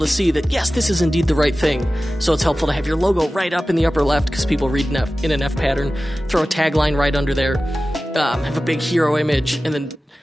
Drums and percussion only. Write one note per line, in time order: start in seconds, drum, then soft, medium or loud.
0.04 snare loud
0.04 closed hi-hat medium
0.25 closed hi-hat medium
0.43 kick medium
0.43 closed hi-hat medium
0.83 closed hi-hat medium
1.04 closed hi-hat soft
1.23 kick loud
1.23 closed hi-hat soft
1.43 closed hi-hat medium
1.63 snare loud
1.63 closed hi-hat medium
1.82 kick loud
1.82 closed hi-hat medium
2.02 open hi-hat medium
2.23 closed hi-hat soft
2.41 kick loud
2.41 closed hi-hat medium
2.62 closed hi-hat medium
3.01 closed hi-hat medium
3.20 snare loud
3.20 closed hi-hat medium
3.40 closed hi-hat medium
3.59 closed hi-hat medium
3.80 kick medium
3.99 closed hi-hat medium
4.19 kick loud
4.19 closed hi-hat medium
4.39 kick loud
4.39 closed hi-hat soft
4.59 closed hi-hat medium
4.79 snare loud
4.79 closed hi-hat medium
4.98 kick loud
4.98 closed hi-hat soft
5.18 open hi-hat medium
5.39 closed hi-hat medium
5.57 kick loud
5.57 closed hi-hat medium
5.78 closed hi-hat medium
6.17 closed hi-hat medium
6.36 snare loud
6.36 closed hi-hat medium
6.56 closed hi-hat medium
6.75 kick medium
6.75 closed hi-hat medium
7.15 closed hi-hat medium
7.35 closed hi-hat medium
7.55 kick loud
7.55 closed hi-hat soft
7.75 closed hi-hat medium
7.95 snare loud
7.95 closed hi-hat medium
8.14 closed hi-hat soft
8.34 kick loud
8.34 open hi-hat medium
8.55 closed hi-hat medium
8.73 closed hi-hat medium
8.94 closed hi-hat medium
9.32 kick loud
9.32 closed hi-hat medium
9.52 snare loud
9.52 closed hi-hat medium
9.72 closed hi-hat medium
9.91 closed hi-hat medium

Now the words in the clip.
to see that, yes, this is indeed the right thing. So it's helpful to have your logo right up in the upper left because people read in, an F pattern, throw a tagline right under there, um, have a big hero image, and then